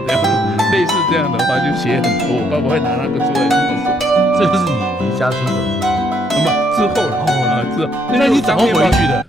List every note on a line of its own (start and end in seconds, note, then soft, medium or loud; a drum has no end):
0.00 0.38 C3 medium
0.00 0.20 E4 medium
0.00 0.20 G4 medium
0.08 0.23 E4 medium
0.08 0.23 B4 medium
0.08 0.23 C5 medium
0.08 0.24 E5 medium
0.08 0.22 E5 medium
0.23 0.69 E4 medium
0.23 0.69 G4 medium
0.23 0.56 B4 medium
0.23 0.56 C5 medium
0.23 0.56 E5 medium
0.23 0.55 G5 medium
0.42 1.04 G2 medium
0.58 0.73 B4 medium
0.58 0.72 C5 medium
0.58 0.73 E5 medium
0.58 0.89 A5 medium
0.72 0.94 B3 medium
0.72 0.88 E4 soft
0.72 0.94 E4 medium
0.72 0.94 G4 medium
0.72 0.88 B4 medium
0.72 0.89 C5 soft
0.72 0.88 E5 soft
0.89 1.05 B4 medium
0.89 1.05 C5 medium
0.89 1.05 E5 medium
0.89 1.39 B5 loud
1.07 1.70 G2 medium
1.07 1.38 F3 medium
1.07 1.38 B3 soft
1.07 1.22 D4 medium
1.07 1.38 D4 medium
1.07 1.22 G4 soft
1.07 1.22 B4 medium
1.07 1.22 F5 medium
1.23 1.37 G4 medium
1.23 1.37 B4 medium
1.23 1.38 F5 medium
1.38 2.03 G5 medium
1.38 muted cavaquinho stroke soft
1.54 1.83 F3 medium
1.54 1.83 B3 medium
1.54 1.83 D4 medium
1.54 1.71 G4 soft
1.54 1.70 B4 medium
1.54 1.70 F5 medium
1.72 2.35 D3 medium
1.72 1.87 D4 soft
1.72 1.87 G4 medium
1.72 1.88 B4 medium
1.72 1.87 F5 medium
1.89 2.17 F3 medium
1.89 2.17 B3 medium
1.89 2.17 D4 medium
1.89 2.19 G4 medium
1.89 2.18 B4 medium
1.89 2.18 F5 medium
2.04 2.20 F5 medium
2.19 2.48 E3 medium
2.19 2.49 A#3 medium
2.19 2.49 C#4 medium
2.19 2.36 G4 medium
2.19 2.36 B4 medium
2.19 2.82 E5 medium
2.19 2.35 F5 medium
2.37 3.00 F#2 medium
2.37 2.52 E4 soft
2.37 2.53 A#4 soft
2.37 2.53 C#5 soft
2.37 2.53 F#5 soft
2.54 2.98 E3 medium
2.54 2.98 A#3 medium
2.54 2.99 C#4 medium
2.54 muted cavaquinho stroke soft
2.69 2.85 E4 medium
2.69 2.84 A#4 medium
2.69 2.84 C#5 medium
2.69 2.83 F#5 medium
2.84 3.18 A#4 medium
2.84 3.17 C#5 medium
2.84 3.17 F#5 medium
3.03 3.65 C#3 medium
3.03 3.31 E3 medium
3.03 3.31 A#3 medium
3.03 3.31 C#4 medium
3.20 3.33 A#4 medium
3.20 3.34 C#5 medium
3.20 3.34 F#5 medium
3.34 3.63 E3 medium
3.34 3.63 A#3 medium
3.34 3.63 C#4 medium
3.34 3.50 E4 soft
3.34 3.50 A#4 soft
3.34 3.49 C#5 medium
3.34 3.49 F#5 medium
3.34 3.50 G#5 medium
3.50 3.67 A#4 soft
3.50 3.67 C#5 medium
3.50 3.66 F#5 medium
3.50 4.02 F#5 medium
3.68 4.31 B2 medium
3.68 4.12 F#3 medium
3.68 4.13 B3 medium
3.68 3.83 D4 soft
3.68 4.13 D4 medium
3.68 3.84 B4 medium
3.68 3.84 D5 soft
3.68 3.84 F#5 medium
3.85 3.98 B4 medium
3.85 3.99 D5 medium
3.85 3.99 F#5 medium
3.99 4.66 D5 medium
3.99 muted cavaquinho stroke soft
4.15 4.61 F#3 medium
4.15 4.61 B3 medium
4.15 4.61 D4 medium
4.15 4.32 B4 medium
4.15 4.32 D5 medium
4.15 4.31 F#5 medium
4.33 4.96 F#2 medium
4.33 4.49 D4 soft
4.33 4.49 B4 medium
4.33 4.49 D5 medium
4.33 4.48 F#5 medium
4.50 4.81 B4 medium
4.50 4.80 D5 medium
4.50 4.79 F#5 medium
4.66 4.94 F#3 medium
4.66 4.94 B3 medium
4.66 4.94 D4 medium
4.66 5.28 C5 medium
4.80 4.98 B4 medium
4.80 4.97 D5 medium
4.80 4.97 F#5 medium
4.99 5.62 C3 medium
4.99 5.30 G3 medium
4.99 5.14 E4 soft
4.99 5.31 E4 medium
4.99 5.15 B4 soft
4.99 5.14 C5 soft
4.99 5.15 E5 soft
5.16 muted cavaquinho stroke soft
5.30 5.46 E4 medium
5.30 5.46 B4 medium
5.30 5.46 C5 medium
5.30 5.49 C5 medium
5.30 5.45 E5 medium
5.46 5.92 G3 medium
5.46 5.92 E4 medium
5.46 5.79 B4 medium
5.46 5.80 C5 medium
5.46 5.79 E5 medium
5.46 5.82 E5 medium
5.65 6.27 G2 medium
5.81 5.96 B4 medium
5.81 5.95 C5 medium
5.81 5.96 E5 medium
5.81 6.30 F#5 medium
5.96 6.25 G3 soft
5.96 6.25 B3 medium
5.96 6.12 E4 soft
5.96 6.25 E4 medium
5.96 6.11 B4 soft
5.96 6.12 C5 soft
5.96 6.10 E5 medium
6.12 6.28 B4 medium
6.12 6.29 C5 medium
6.12 6.28 E5 medium
6.30 6.93 D3 medium
6.30 6.61 A3 medium
6.30 6.61 C4 soft
6.30 6.45 D4 soft
6.30 6.61 F#4 medium
6.30 6.45 C5 soft
6.30 6.46 D5 medium
6.30 6.47 E5 medium
6.30 6.45 F#5 soft
6.46 6.60 C5 medium
6.46 6.92 D5 medium
6.46 6.61 D5 medium
6.46 6.61 F#5 medium
6.62 muted cavaquinho stroke soft
6.77 7.23 A3 medium
6.77 7.23 C4 medium
6.77 7.23 F#4 medium
6.77 6.94 C5 medium
6.77 6.94 D5 medium
6.77 6.93 F#5 medium
6.95 7.58 A2 medium
6.95 7.11 D4 medium
6.95 7.11 C5 soft
6.95 7.11 D5 soft
6.95 7.04 F#5 medium
6.95 7.10 F#5 medium
7.12 7.42 C5 medium
7.12 7.42 D5 medium
7.12 7.41 F#5 medium
7.27 7.47 A3 medium
7.27 7.48 C4 medium
7.27 7.48 F#4 medium
7.27 8.55 F#5 medium
7.42 7.59 C5 medium
7.42 7.59 D5 medium
7.42 7.59 F#5 medium
7.61 8.23 D3 medium
7.61 7.92 A3 soft
7.61 7.92 C4 medium
7.61 7.76 D4 soft
7.61 7.93 F#4 medium
7.61 7.76 C5 soft
7.61 7.77 D5 soft
7.61 7.77 F#5 soft
7.78 muted cavaquinho stroke soft
7.92 8.08 D4 medium
7.92 8.08 C5 medium
7.92 8.08 D5 medium
7.92 8.07 F#5 medium
8.08 8.54 A3 medium
8.08 8.54 C4 medium
8.08 8.54 F#4 medium
8.08 8.41 C5 medium
8.08 8.41 D5 medium
8.08 8.41 F#5 medium
8.26 8.89 A2 medium
8.43 8.57 C5 medium
8.43 8.57 D5 medium
8.43 8.58 F#5 medium
8.58 8.79 A3 medium
8.58 8.79 C4 soft
8.58 8.74 D4 soft
8.58 8.79 F#4 medium
8.58 8.74 C5 soft
8.58 8.73 D5 soft
8.58 8.64 E5 medium
8.58 8.72 F#5 medium
8.73 8.91 C5 soft
8.73 8.90 D5 medium
8.73 8.90 F#5 medium
8.73 8.91 F#5 medium
8.92 9.23 G3 medium
8.92 9.23 B3 soft
8.92 9.07 D4 soft
8.92 9.23 D4 medium
8.92 9.08 G4 medium
8.92 9.08 B4 soft
8.92 9.07 F#5 medium
8.92 9.23 G5 loud
8.92 kick medium
8.92 cross-stick medium
8.92 closed hi-hat medium
9.09 9.23 G4 medium
9.09 9.23 B4 medium
9.09 9.23 F#5 medium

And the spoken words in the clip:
这样、嗯 类似这样的话就写很多。我爸爸会拿那个出来跟我说。这是你离家出走之前，那么之后了哦啊，之后那你怎么回去？的？